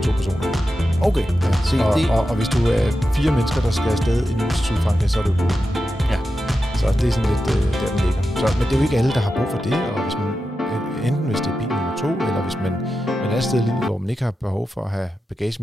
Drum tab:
HH |----------------|----------------|----------------|--o---o---o---o-|
SH |xxxxxxxxxxxxxxxx|xxxxxxxxxxxxxxxx|xxxxxxxxxxxxxxxx|xxxxxxxxxxxxxxxx|
CP |----x------xx---|----x-------x---|----x-------x---|----x-------x---|
SD |----o-------o---|----o-------o---|----o-------o---|----o-------o---|
BD |o---o---o---o---|o---o---o---o---|o---o---o---o---|o---o---o---o---|

HH |x-o-x-o---------|----------------|----------------|
SH |xxxxxxxx--------|----------------|----------------|
CP |----x-----------|----------------|----------------|
SD |----o-----------|----------------|----------------|
BD |o---o-----------|----------------|----------------|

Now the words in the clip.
to personer. Okay. Ja. Se, og, det... og, og hvis du er fire mennesker, der skal afsted en uge til Sydfrankrig, så er du i problemer. Ja. Så det er sådan lidt øh, der, den ligger. Så, men det er jo ikke alle, der har brug for det, og hvis man, øh, enten hvis det er bil nummer to, eller hvis man, man er et sted i livet, hvor man ikke har behov for at have bagage